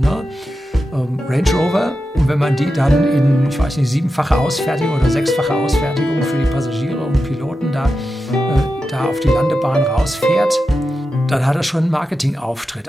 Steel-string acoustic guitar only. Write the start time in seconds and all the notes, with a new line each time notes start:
0.03 A#2 G4
0.46 G4
0.74 E3
1.19 C#4
1.43 E3 A4
2.15 E3
2.42 G4
2.59 C#4
2.66 E4
2.86 E2 E3 B3
2.91 D4
3.30 B3
3.59 E3
4.31 B2 B4
4.58 G4
4.81 A4
5.02 E3 E4
5.28 B4
5.46 D4
5.50 G4
5.74 E2 A4
5.97 E4
6.17 B3
6.21 E4
6.45 E3
6.90 B3
7.16 B2
7.61 B3
7.84 A2
8.28 B2
8.33 G4
8.55 C3
8.82 A4
9.00 E4 B4
9.27 E3 C5
9.72 E4 D5
9.98 G3 E5
10.22 C5
10.68 D3
11.12 C3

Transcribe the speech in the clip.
Ne? Ähm, Range Rover und wenn man die dann in, ich weiß nicht, siebenfache Ausfertigung oder sechsfache Ausfertigung für die Passagiere und Piloten da, äh, da auf die Landebahn rausfährt, dann hat er schon einen Marketingauftritt.